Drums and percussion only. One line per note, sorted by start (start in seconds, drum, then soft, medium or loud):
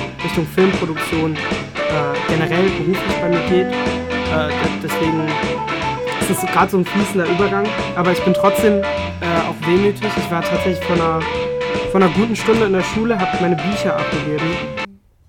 0.20 snare soft
0.20 ride medium
0.33 kick medium
0.33 snare soft
0.33 ride medium
0.60 snare soft
0.60 ride medium
0.73 kick medium
0.73 snare loud
0.73 ride medium
1.00 snare soft
1.00 ride medium
1.12 kick medium
1.12 snare soft
1.12 ride medium
1.39 snare soft
1.39 ride medium
1.51 kick medium
1.51 snare loud
1.51 ride medium
1.77 snare soft
1.77 ride medium
1.90 kick medium
1.90 snare soft
1.90 ride medium
2.16 snare soft
2.16 ride medium
2.28 kick medium
2.28 snare loud
2.28 ride medium
2.55 snare soft
2.55 ride medium
2.68 kick medium
2.68 snare soft
2.68 ride medium
2.95 snare soft
2.95 ride medium
3.08 kick medium
3.08 snare loud
3.08 ride medium
3.35 snare soft
3.35 ride medium
3.47 kick medium
3.47 snare soft
3.47 ride medium
3.73 snare soft
3.73 ride medium
3.86 kick medium
3.86 snare loud
3.86 ride medium
4.12 snare soft
4.12 ride medium
4.25 kick medium
4.25 snare soft
4.25 ride medium
4.51 snare soft
4.51 ride medium
4.64 kick medium
4.64 snare loud
4.64 ride medium
4.91 snare soft
4.91 ride medium
5.03 kick medium
5.03 snare soft
5.03 ride medium
5.30 snare soft
5.30 ride medium
5.42 kick medium
5.42 snare loud
5.42 ride medium
5.69 snare soft
5.69 ride medium
5.82 kick medium
5.82 snare soft
5.82 ride medium
6.08 snare soft
6.08 ride medium
6.21 kick medium
6.21 snare loud
6.21 ride medium
6.48 snare soft
6.48 ride medium
6.59 kick medium
6.59 snare soft
6.59 ride medium
6.87 snare soft
6.87 ride medium
6.99 kick medium
6.99 snare loud
6.99 ride medium
7.26 snare soft
7.26 ride medium
7.39 kick medium
7.39 snare soft
7.39 ride medium
7.65 snare soft
7.65 ride medium
7.78 kick medium
7.78 snare medium
7.78 ride medium
8.05 snare soft
8.05 ride medium
8.18 kick medium
8.18 snare soft
8.18 ride medium
8.45 snare soft
8.45 ride medium
8.58 kick medium
8.58 snare loud
8.58 ride medium
8.84 snare soft
8.84 ride medium
8.97 kick medium
8.97 snare soft
8.97 ride medium
9.24 snare soft
9.24 ride medium
9.36 kick medium
9.36 snare loud
9.36 ride medium
9.64 snare soft
9.64 ride medium
9.76 kick medium
9.76 snare soft
9.76 ride medium
10.03 snare soft
10.03 ride medium
10.16 kick medium
10.16 snare loud
10.16 ride medium
10.43 snare soft
10.43 ride medium
10.55 kick medium
10.55 snare soft
10.55 ride medium
10.82 snare soft
10.82 ride medium
10.95 kick medium
10.95 snare loud
10.95 ride medium
11.22 snare soft
11.22 ride medium
11.34 kick medium
11.34 snare soft
11.34 ride medium
11.61 snare soft
11.61 ride medium
11.74 kick medium
11.74 snare medium
11.74 ride medium
12.01 snare soft
12.01 ride medium
12.14 kick medium
12.14 snare soft
12.14 ride medium
12.41 snare soft
12.41 ride medium
12.53 kick medium
12.53 snare loud
12.53 ride medium
12.80 snare soft
12.80 ride medium
12.93 kick medium
12.93 snare soft
12.93 ride medium
13.19 snare soft
13.19 ride medium
13.32 kick medium
13.32 snare loud
13.32 ride medium
13.59 snare soft
13.59 ride medium
13.72 kick medium
13.72 snare soft
13.72 ride medium
13.98 snare soft
13.98 ride medium
14.12 kick medium
14.12 snare medium
14.12 ride medium
14.39 snare soft
14.39 ride medium
14.52 kick medium
14.52 snare soft
14.52 ride medium
14.79 snare soft
14.79 ride medium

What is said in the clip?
Richtung Filmproduktion äh, generell beruflich bei mir geht. Äh, deswegen ist das so, gerade so ein fließender Übergang. Aber ich bin trotzdem äh, auch wehmütig. Ich war tatsächlich vor einer, vor einer guten Stunde in der Schule, habe meine Bücher abgegeben.